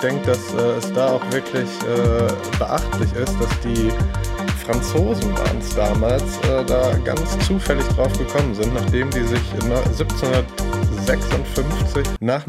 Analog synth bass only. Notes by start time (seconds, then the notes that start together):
Already playing: G1
0.83 G1
0.97 G2
1.07 G2
1.46 G1
1.56 F1
2.78 G1
2.92 G2
3.27 G1
3.76 G1
4.73 G1
4.87 G2
5.22 G1
5.71 G1
6.68 G1
6.83 G2
7.17 G1
7.66 G1
8.63 G1
8.78 G2
9.12 D1
9.26 G2
9.61 G1
10.58 G1
10.73 G2
11.07 G1
11.56 G1